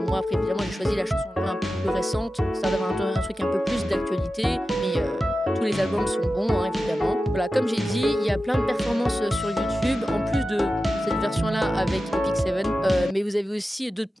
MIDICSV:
0, 0, Header, 1, 7, 480
1, 0, Start_track
1, 0, Tempo, 512821
1, 1034, Time_signature, 4, 2, 24, 8
1, 12270, End_track
2, 0, Start_track
2, 0, Title_t, "Soft synth lead"
2, 0, Program_c, 0, 80
2, 73, Note_on_c, 0, 69, 97
2, 794, Note_off_c, 0, 69, 0
2, 1035, Note_on_c, 0, 76, 112
2, 1143, Note_off_c, 0, 76, 0
2, 1276, Note_on_c, 0, 73, 99
2, 1340, Note_on_c, 0, 74, 86
2, 1354, Note_off_c, 0, 73, 0
2, 1407, Note_on_c, 0, 73, 106
2, 1421, Note_off_c, 0, 74, 0
2, 1756, Note_on_c, 0, 71, 90
2, 1771, Note_off_c, 0, 73, 0
2, 2236, Note_off_c, 0, 71, 0
2, 2475, Note_on_c, 0, 69, 95
2, 2921, Note_off_c, 0, 69, 0
2, 2955, Note_on_c, 0, 76, 113
2, 3063, Note_off_c, 0, 76, 0
2, 3196, Note_on_c, 0, 73, 108
2, 3642, Note_off_c, 0, 73, 0
2, 3677, Note_on_c, 0, 73, 95
2, 4122, Note_off_c, 0, 73, 0
2, 4398, Note_on_c, 0, 71, 107
2, 4876, Note_on_c, 0, 76, 116
2, 4890, Note_off_c, 0, 71, 0
2, 5115, Note_on_c, 0, 73, 112
2, 5129, Note_off_c, 0, 76, 0
2, 5595, Note_on_c, 0, 71, 107
2, 5609, Note_off_c, 0, 73, 0
2, 6070, Note_off_c, 0, 71, 0
2, 6075, Note_on_c, 0, 69, 99
2, 6554, Note_on_c, 0, 68, 100
2, 6568, Note_off_c, 0, 69, 0
2, 7988, Note_off_c, 0, 68, 0
2, 7994, Note_on_c, 0, 73, 103
2, 8715, Note_on_c, 0, 76, 106
2, 8729, Note_off_c, 0, 73, 0
2, 8948, Note_off_c, 0, 76, 0
2, 8953, Note_on_c, 0, 76, 102
2, 9177, Note_off_c, 0, 76, 0
2, 9193, Note_on_c, 0, 76, 104
2, 9672, Note_on_c, 0, 78, 119
2, 9686, Note_off_c, 0, 76, 0
2, 10147, Note_off_c, 0, 78, 0
2, 10152, Note_on_c, 0, 76, 104
2, 10376, Note_off_c, 0, 76, 0
2, 10391, Note_on_c, 0, 76, 116
2, 10872, Note_on_c, 0, 71, 107
2, 10886, Note_off_c, 0, 76, 0
2, 11346, Note_off_c, 0, 71, 0
2, 11351, Note_on_c, 0, 73, 104
2, 11799, Note_off_c, 0, 73, 0
2, 11832, Note_on_c, 0, 73, 97
2, 12270, Note_off_c, 0, 73, 0
2, 12270, End_track
3, 0, Start_track
3, 0, Title_t, "Grand piano"
3, 0, Program_c, 1, 0
3, 315, Note_on_c, 1, 68, 81
3, 316, Note_on_c, 1, 57, 71
3, 316, Note_on_c, 1, 61, 65
3, 477, Note_off_c, 1, 68, 0
3, 478, Note_off_c, 1, 57, 0
3, 478, Note_off_c, 1, 61, 0
3, 795, Note_on_c, 1, 57, 87
3, 795, Note_on_c, 1, 61, 79
3, 795, Note_on_c, 1, 68, 93
3, 957, Note_off_c, 1, 57, 0
3, 957, Note_off_c, 1, 61, 0
3, 958, Note_off_c, 1, 68, 0
3, 1274, Note_on_c, 1, 57, 74
3, 1274, Note_on_c, 1, 64, 67
3, 1274, Note_on_c, 1, 66, 80
3, 1437, Note_off_c, 1, 57, 0
3, 1437, Note_off_c, 1, 64, 0
3, 1437, Note_off_c, 1, 66, 0
3, 1756, Note_on_c, 1, 57, 71
3, 1756, Note_on_c, 1, 64, 66
3, 1756, Note_on_c, 1, 66, 80
3, 1918, Note_off_c, 1, 57, 0
3, 1918, Note_off_c, 1, 64, 0
3, 1918, Note_off_c, 1, 66, 0
3, 2235, Note_on_c, 1, 57, 71
3, 2235, Note_on_c, 1, 64, 67
3, 2235, Note_on_c, 1, 66, 80
3, 2397, Note_off_c, 1, 66, 0
3, 2398, Note_off_c, 1, 57, 0
3, 2398, Note_off_c, 1, 64, 0
3, 2713, Note_on_c, 1, 57, 72
3, 2713, Note_on_c, 1, 64, 65
3, 2713, Note_on_c, 1, 66, 82
3, 2877, Note_off_c, 1, 57, 0
3, 2877, Note_off_c, 1, 64, 0
3, 2877, Note_off_c, 1, 66, 0
3, 3194, Note_on_c, 1, 61, 75
3, 3194, Note_on_c, 1, 64, 65
3, 3194, Note_on_c, 1, 68, 80
3, 3357, Note_off_c, 1, 61, 0
3, 3357, Note_off_c, 1, 64, 0
3, 3357, Note_off_c, 1, 68, 0
3, 3674, Note_on_c, 1, 61, 72
3, 3674, Note_on_c, 1, 64, 67
3, 3674, Note_on_c, 1, 68, 81
3, 3837, Note_off_c, 1, 61, 0
3, 3837, Note_off_c, 1, 64, 0
3, 3837, Note_off_c, 1, 68, 0
3, 4155, Note_on_c, 1, 64, 67
3, 4156, Note_on_c, 1, 61, 73
3, 4156, Note_on_c, 1, 66, 82
3, 4318, Note_off_c, 1, 61, 0
3, 4318, Note_off_c, 1, 64, 0
3, 4318, Note_off_c, 1, 66, 0
3, 4635, Note_on_c, 1, 61, 74
3, 4636, Note_on_c, 1, 64, 67
3, 4636, Note_on_c, 1, 68, 80
3, 4798, Note_off_c, 1, 61, 0
3, 4798, Note_off_c, 1, 64, 0
3, 4798, Note_off_c, 1, 68, 0
3, 5115, Note_on_c, 1, 57, 73
3, 5115, Note_on_c, 1, 64, 69
3, 5115, Note_on_c, 1, 66, 83
3, 5277, Note_off_c, 1, 57, 0
3, 5277, Note_off_c, 1, 64, 0
3, 5278, Note_off_c, 1, 66, 0
3, 5596, Note_on_c, 1, 57, 72
3, 5596, Note_on_c, 1, 66, 83
3, 5597, Note_on_c, 1, 64, 65
3, 5758, Note_off_c, 1, 57, 0
3, 5758, Note_off_c, 1, 64, 0
3, 5758, Note_off_c, 1, 66, 0
3, 6076, Note_on_c, 1, 57, 74
3, 6077, Note_on_c, 1, 64, 68
3, 6077, Note_on_c, 1, 66, 80
3, 6238, Note_off_c, 1, 57, 0
3, 6238, Note_off_c, 1, 64, 0
3, 6238, Note_off_c, 1, 66, 0
3, 6557, Note_on_c, 1, 66, 81
3, 6558, Note_on_c, 1, 57, 75
3, 6558, Note_on_c, 1, 64, 67
3, 6719, Note_off_c, 1, 57, 0
3, 6719, Note_off_c, 1, 64, 0
3, 6719, Note_off_c, 1, 66, 0
3, 7038, Note_on_c, 1, 57, 75
3, 7038, Note_on_c, 1, 61, 69
3, 7038, Note_on_c, 1, 68, 82
3, 7199, Note_off_c, 1, 57, 0
3, 7199, Note_off_c, 1, 61, 0
3, 7199, Note_off_c, 1, 68, 0
3, 7515, Note_on_c, 1, 57, 85
3, 7516, Note_on_c, 1, 61, 80
3, 7516, Note_on_c, 1, 68, 96
3, 7678, Note_off_c, 1, 57, 0
3, 7678, Note_off_c, 1, 61, 0
3, 7678, Note_off_c, 1, 68, 0
3, 7995, Note_on_c, 1, 61, 82
3, 7995, Note_on_c, 1, 68, 94
3, 7996, Note_on_c, 1, 57, 87
3, 8158, Note_off_c, 1, 57, 0
3, 8158, Note_off_c, 1, 61, 0
3, 8158, Note_off_c, 1, 68, 0
3, 8474, Note_on_c, 1, 61, 77
3, 8474, Note_on_c, 1, 66, 96
3, 8475, Note_on_c, 1, 57, 86
3, 8637, Note_off_c, 1, 57, 0
3, 8637, Note_off_c, 1, 61, 0
3, 8637, Note_off_c, 1, 66, 0
3, 8955, Note_on_c, 1, 61, 74
3, 8955, Note_on_c, 1, 64, 65
3, 8955, Note_on_c, 1, 69, 78
3, 9117, Note_off_c, 1, 61, 0
3, 9117, Note_off_c, 1, 64, 0
3, 9117, Note_off_c, 1, 69, 0
3, 9435, Note_on_c, 1, 61, 74
3, 9435, Note_on_c, 1, 64, 66
3, 9435, Note_on_c, 1, 69, 78
3, 9597, Note_off_c, 1, 61, 0
3, 9597, Note_off_c, 1, 64, 0
3, 9597, Note_off_c, 1, 69, 0
3, 9915, Note_on_c, 1, 61, 72
3, 9915, Note_on_c, 1, 64, 69
3, 9915, Note_on_c, 1, 69, 84
3, 10077, Note_off_c, 1, 61, 0
3, 10077, Note_off_c, 1, 64, 0
3, 10078, Note_off_c, 1, 69, 0
3, 10395, Note_on_c, 1, 61, 73
3, 10395, Note_on_c, 1, 64, 68
3, 10395, Note_on_c, 1, 69, 81
3, 10557, Note_off_c, 1, 61, 0
3, 10557, Note_off_c, 1, 64, 0
3, 10558, Note_off_c, 1, 69, 0
3, 10873, Note_on_c, 1, 69, 82
3, 10874, Note_on_c, 1, 61, 73
3, 10874, Note_on_c, 1, 64, 69
3, 11036, Note_off_c, 1, 69, 0
3, 11037, Note_off_c, 1, 61, 0
3, 11037, Note_off_c, 1, 64, 0
3, 11354, Note_on_c, 1, 64, 70
3, 11355, Note_on_c, 1, 61, 72
3, 11355, Note_on_c, 1, 69, 84
3, 11517, Note_off_c, 1, 61, 0
3, 11517, Note_off_c, 1, 64, 0
3, 11517, Note_off_c, 1, 69, 0
3, 11833, Note_on_c, 1, 61, 76
3, 11833, Note_on_c, 1, 64, 70
3, 11833, Note_on_c, 1, 68, 82
3, 11996, Note_off_c, 1, 64, 0
3, 11997, Note_off_c, 1, 61, 0
3, 11997, Note_off_c, 1, 68, 0
3, 12270, End_track
4, 0, Start_track
4, 0, Title_t, "Synth pluck"
4, 0, Program_c, 2, 84
4, 8715, Note_on_c, 2, 52, 90
4, 8877, Note_off_c, 2, 52, 0
4, 8955, Note_on_c, 2, 57, 84
4, 9117, Note_off_c, 2, 57, 0
4, 9195, Note_on_c, 2, 61, 83
4, 9357, Note_off_c, 2, 61, 0
4, 9435, Note_on_c, 2, 64, 86
4, 9597, Note_off_c, 2, 64, 0
4, 9675, Note_on_c, 2, 76, 97
4, 9837, Note_off_c, 2, 76, 0
4, 9915, Note_on_c, 2, 64, 86
4, 10077, Note_off_c, 2, 64, 0
4, 10154, Note_on_c, 2, 61, 89
4, 10317, Note_off_c, 2, 61, 0
4, 10394, Note_on_c, 2, 57, 83
4, 10557, Note_off_c, 2, 57, 0
4, 10634, Note_on_c, 2, 52, 94
4, 10797, Note_off_c, 2, 52, 0
4, 10874, Note_on_c, 2, 57, 81
4, 11037, Note_off_c, 2, 57, 0
4, 11114, Note_on_c, 2, 61, 85
4, 11277, Note_off_c, 2, 61, 0
4, 11354, Note_on_c, 2, 64, 82
4, 11516, Note_off_c, 2, 64, 0
4, 11594, Note_on_c, 2, 76, 94
4, 11757, Note_off_c, 2, 76, 0
4, 11835, Note_on_c, 2, 64, 85
4, 11997, Note_off_c, 2, 64, 0
4, 12075, Note_on_c, 2, 61, 93
4, 12237, Note_off_c, 2, 61, 0
4, 12270, End_track
5, 0, Start_track
5, 0, Title_t, "Analog synth pad"
5, 0, Program_c, 3, 89
5, 8714, Note_on_c, 3, 64, 88
5, 8715, Note_on_c, 3, 49, 81
5, 8715, Note_on_c, 3, 52, 76
5, 8715, Note_on_c, 3, 57, 75
5, 12270, Note_off_c, 3, 49, 0
5, 12270, Note_off_c, 3, 52, 0
5, 12270, Note_off_c, 3, 57, 0
5, 12270, Note_off_c, 3, 64, 0
5, 12270, End_track
6, 0, Start_track
6, 0, Title_t, "Analog synth bass"
6, 0, Program_c, 4, 38
6, 74, Note_on_c, 4, 33, 100
6, 181, Note_off_c, 4, 33, 0
6, 312, Note_on_c, 4, 45, 104
6, 420, Note_off_c, 4, 45, 0
6, 555, Note_on_c, 4, 33, 90
6, 661, Note_off_c, 4, 33, 0
6, 795, Note_on_c, 4, 35, 91
6, 902, Note_off_c, 4, 35, 0
6, 1035, Note_on_c, 4, 30, 104
6, 1142, Note_off_c, 4, 30, 0
6, 1276, Note_on_c, 4, 42, 108
6, 1382, Note_off_c, 4, 42, 0
6, 1516, Note_on_c, 4, 30, 98
6, 1622, Note_off_c, 4, 30, 0
6, 1636, Note_on_c, 4, 42, 98
6, 1742, Note_off_c, 4, 42, 0
6, 1756, Note_on_c, 4, 30, 94
6, 1862, Note_off_c, 4, 30, 0
6, 1995, Note_on_c, 4, 30, 96
6, 2101, Note_off_c, 4, 30, 0
6, 2232, Note_on_c, 4, 42, 100
6, 2340, Note_off_c, 4, 42, 0
6, 2475, Note_on_c, 4, 30, 97
6, 2582, Note_off_c, 4, 30, 0
6, 2715, Note_on_c, 4, 32, 89
6, 2822, Note_off_c, 4, 32, 0
6, 2955, Note_on_c, 4, 28, 113
6, 3061, Note_off_c, 4, 28, 0
6, 3195, Note_on_c, 4, 40, 103
6, 3301, Note_off_c, 4, 40, 0
6, 3435, Note_on_c, 4, 28, 96
6, 3541, Note_off_c, 4, 28, 0
6, 3555, Note_on_c, 4, 40, 104
6, 3661, Note_off_c, 4, 40, 0
6, 3675, Note_on_c, 4, 28, 103
6, 3781, Note_off_c, 4, 28, 0
6, 3914, Note_on_c, 4, 28, 106
6, 4021, Note_off_c, 4, 28, 0
6, 4152, Note_on_c, 4, 40, 101
6, 4260, Note_off_c, 4, 40, 0
6, 4395, Note_on_c, 4, 28, 89
6, 4502, Note_off_c, 4, 28, 0
6, 4634, Note_on_c, 4, 30, 95
6, 4741, Note_off_c, 4, 30, 0
6, 4875, Note_on_c, 4, 30, 97
6, 4981, Note_off_c, 4, 30, 0
6, 5114, Note_on_c, 4, 42, 98
6, 5221, Note_off_c, 4, 42, 0
6, 5356, Note_on_c, 4, 30, 107
6, 5462, Note_off_c, 4, 30, 0
6, 5474, Note_on_c, 4, 42, 96
6, 5581, Note_off_c, 4, 42, 0
6, 5595, Note_on_c, 4, 30, 106
6, 5702, Note_off_c, 4, 30, 0
6, 5835, Note_on_c, 4, 30, 108
6, 5942, Note_off_c, 4, 30, 0
6, 6073, Note_on_c, 4, 42, 107
6, 6180, Note_off_c, 4, 42, 0
6, 6315, Note_on_c, 4, 30, 89
6, 6422, Note_off_c, 4, 30, 0
6, 6555, Note_on_c, 4, 32, 101
6, 6662, Note_off_c, 4, 32, 0
6, 6795, Note_on_c, 4, 33, 102
6, 6902, Note_off_c, 4, 33, 0
6, 7035, Note_on_c, 4, 45, 99
6, 7141, Note_off_c, 4, 45, 0
6, 7275, Note_on_c, 4, 33, 96
6, 7381, Note_off_c, 4, 33, 0
6, 7394, Note_on_c, 4, 45, 97
6, 7501, Note_off_c, 4, 45, 0
6, 7515, Note_on_c, 4, 33, 93
6, 7622, Note_off_c, 4, 33, 0
6, 7755, Note_on_c, 4, 33, 110
6, 7862, Note_off_c, 4, 33, 0
6, 7992, Note_on_c, 4, 45, 98
6, 8100, Note_off_c, 4, 45, 0
6, 8235, Note_on_c, 4, 33, 91
6, 8342, Note_off_c, 4, 33, 0
6, 8475, Note_on_c, 4, 35, 97
6, 8581, Note_off_c, 4, 35, 0
6, 8715, Note_on_c, 4, 33, 99
6, 8822, Note_off_c, 4, 33, 0
6, 8955, Note_on_c, 4, 33, 98
6, 9062, Note_off_c, 4, 33, 0
6, 9075, Note_on_c, 4, 33, 94
6, 9181, Note_off_c, 4, 33, 0
6, 9195, Note_on_c, 4, 33, 99
6, 9302, Note_off_c, 4, 33, 0
6, 9435, Note_on_c, 4, 33, 100
6, 9541, Note_off_c, 4, 33, 0
6, 9555, Note_on_c, 4, 33, 98
6, 9661, Note_off_c, 4, 33, 0
6, 9674, Note_on_c, 4, 33, 109
6, 9781, Note_off_c, 4, 33, 0
6, 9914, Note_on_c, 4, 33, 106
6, 10021, Note_off_c, 4, 33, 0
6, 10035, Note_on_c, 4, 33, 104
6, 10142, Note_off_c, 4, 33, 0
6, 10152, Note_on_c, 4, 33, 101
6, 10260, Note_off_c, 4, 33, 0
6, 10395, Note_on_c, 4, 33, 103
6, 10502, Note_off_c, 4, 33, 0
6, 10634, Note_on_c, 4, 33, 111
6, 10741, Note_off_c, 4, 33, 0
6, 10874, Note_on_c, 4, 33, 104
6, 10981, Note_off_c, 4, 33, 0
6, 10994, Note_on_c, 4, 33, 96
6, 11101, Note_off_c, 4, 33, 0
6, 11115, Note_on_c, 4, 33, 103
6, 11222, Note_off_c, 4, 33, 0
6, 11353, Note_on_c, 4, 33, 106
6, 11461, Note_off_c, 4, 33, 0
6, 11473, Note_on_c, 4, 33, 96
6, 11580, Note_off_c, 4, 33, 0
6, 11594, Note_on_c, 4, 33, 107
6, 11701, Note_off_c, 4, 33, 0
6, 11833, Note_on_c, 4, 33, 97
6, 11941, Note_off_c, 4, 33, 0
6, 11954, Note_on_c, 4, 33, 89
6, 12061, Note_off_c, 4, 33, 0
6, 12072, Note_on_c, 4, 33, 104
6, 12180, Note_off_c, 4, 33, 0
6, 12270, End_track
7, 0, Start_track
7, 0, Title_t, "Drums"
7, 74, Note_on_c, 9, 36, 88
7, 168, Note_off_c, 9, 36, 0
7, 312, Note_on_c, 9, 36, 107
7, 406, Note_off_c, 9, 36, 0
7, 551, Note_on_c, 9, 38, 109
7, 645, Note_off_c, 9, 38, 0
7, 795, Note_on_c, 9, 36, 89
7, 889, Note_off_c, 9, 36, 0
7, 1035, Note_on_c, 9, 36, 108
7, 1129, Note_off_c, 9, 36, 0
7, 1517, Note_on_c, 9, 38, 102
7, 1610, Note_off_c, 9, 38, 0
7, 1995, Note_on_c, 9, 36, 86
7, 2088, Note_off_c, 9, 36, 0
7, 2232, Note_on_c, 9, 36, 106
7, 2326, Note_off_c, 9, 36, 0
7, 2472, Note_on_c, 9, 38, 109
7, 2565, Note_off_c, 9, 38, 0
7, 2955, Note_on_c, 9, 36, 107
7, 3048, Note_off_c, 9, 36, 0
7, 3437, Note_on_c, 9, 38, 106
7, 3530, Note_off_c, 9, 38, 0
7, 3914, Note_on_c, 9, 36, 87
7, 4008, Note_off_c, 9, 36, 0
7, 4152, Note_on_c, 9, 36, 108
7, 4246, Note_off_c, 9, 36, 0
7, 4392, Note_on_c, 9, 38, 109
7, 4485, Note_off_c, 9, 38, 0
7, 4635, Note_on_c, 9, 36, 90
7, 4728, Note_off_c, 9, 36, 0
7, 4875, Note_on_c, 9, 36, 106
7, 4968, Note_off_c, 9, 36, 0
7, 5358, Note_on_c, 9, 38, 106
7, 5451, Note_off_c, 9, 38, 0
7, 5835, Note_on_c, 9, 36, 89
7, 5929, Note_off_c, 9, 36, 0
7, 6073, Note_on_c, 9, 36, 107
7, 6166, Note_off_c, 9, 36, 0
7, 6313, Note_on_c, 9, 38, 110
7, 6407, Note_off_c, 9, 38, 0
7, 6796, Note_on_c, 9, 36, 112
7, 6889, Note_off_c, 9, 36, 0
7, 7278, Note_on_c, 9, 38, 102
7, 7372, Note_off_c, 9, 38, 0
7, 7755, Note_on_c, 9, 36, 89
7, 7849, Note_off_c, 9, 36, 0
7, 7993, Note_on_c, 9, 36, 107
7, 8086, Note_off_c, 9, 36, 0
7, 8231, Note_on_c, 9, 38, 115
7, 8325, Note_off_c, 9, 38, 0
7, 8475, Note_on_c, 9, 36, 86
7, 8569, Note_off_c, 9, 36, 0
7, 8715, Note_on_c, 9, 36, 106
7, 8715, Note_on_c, 9, 42, 76
7, 8715, Note_on_c, 9, 49, 94
7, 8808, Note_off_c, 9, 49, 0
7, 8809, Note_off_c, 9, 36, 0
7, 8809, Note_off_c, 9, 42, 0
7, 8956, Note_on_c, 9, 42, 74
7, 9049, Note_off_c, 9, 42, 0
7, 9195, Note_on_c, 9, 36, 115
7, 9196, Note_on_c, 9, 42, 67
7, 9197, Note_on_c, 9, 38, 106
7, 9289, Note_off_c, 9, 36, 0
7, 9289, Note_off_c, 9, 42, 0
7, 9290, Note_off_c, 9, 38, 0
7, 9433, Note_on_c, 9, 42, 66
7, 9526, Note_off_c, 9, 42, 0
7, 9674, Note_on_c, 9, 36, 111
7, 9675, Note_on_c, 9, 42, 70
7, 9768, Note_off_c, 9, 36, 0
7, 9769, Note_off_c, 9, 42, 0
7, 9915, Note_on_c, 9, 42, 91
7, 10009, Note_off_c, 9, 42, 0
7, 10151, Note_on_c, 9, 38, 114
7, 10152, Note_on_c, 9, 36, 114
7, 10154, Note_on_c, 9, 42, 74
7, 10245, Note_off_c, 9, 36, 0
7, 10245, Note_off_c, 9, 38, 0
7, 10247, Note_off_c, 9, 42, 0
7, 10395, Note_on_c, 9, 42, 68
7, 10489, Note_off_c, 9, 42, 0
7, 10634, Note_on_c, 9, 36, 108
7, 10634, Note_on_c, 9, 42, 79
7, 10728, Note_off_c, 9, 36, 0
7, 10728, Note_off_c, 9, 42, 0
7, 10875, Note_on_c, 9, 42, 74
7, 10969, Note_off_c, 9, 42, 0
7, 11115, Note_on_c, 9, 36, 116
7, 11116, Note_on_c, 9, 42, 67
7, 11117, Note_on_c, 9, 38, 107
7, 11209, Note_off_c, 9, 36, 0
7, 11209, Note_off_c, 9, 42, 0
7, 11210, Note_off_c, 9, 38, 0
7, 11353, Note_on_c, 9, 42, 68
7, 11447, Note_off_c, 9, 42, 0
7, 11594, Note_on_c, 9, 36, 106
7, 11596, Note_on_c, 9, 42, 72
7, 11688, Note_off_c, 9, 36, 0
7, 11689, Note_off_c, 9, 42, 0
7, 11835, Note_on_c, 9, 42, 90
7, 11929, Note_off_c, 9, 42, 0
7, 12072, Note_on_c, 9, 36, 120
7, 12072, Note_on_c, 9, 38, 113
7, 12074, Note_on_c, 9, 42, 76
7, 12166, Note_off_c, 9, 36, 0
7, 12166, Note_off_c, 9, 38, 0
7, 12168, Note_off_c, 9, 42, 0
7, 12270, End_track
0, 0, End_of_file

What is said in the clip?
Moi après évidemment j'ai choisi la chanson un peu plus récente, histoire d'avoir un, truc un peu plus d'actualité. Mais euh, tous les albums sont bons hein, évidemment. Voilà, comme j'ai dit, il y a plein de performances sur YouTube, en plus de cette version-là avec Epic Seven. Euh, mais vous avez aussi de,